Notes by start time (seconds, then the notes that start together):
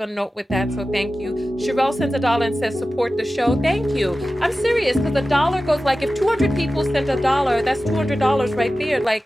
0.50 B1
0.88 G#4
1.24 F#4
1.61 G#4
1.99 F#2
2.36 G#4
2.74 F#4
3.10 G#4
3.47 C#2
3.83 G#4
4.21 F#4
4.57 G#4
4.95 C#2
5.31 F4
5.67 D#4
6.03 G#4
6.40 C#2
6.76 G#4
7.13 F#4
7.49 G#4
7.85 G#2
8.23 G#4
8.59 F#4
8.96 G#4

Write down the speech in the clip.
a note with that, so thank you. Sherelle sends a dollar and says support the show. Thank you. I'm serious because a dollar goes like if 200 people sent a dollar, that's $200 right there. Like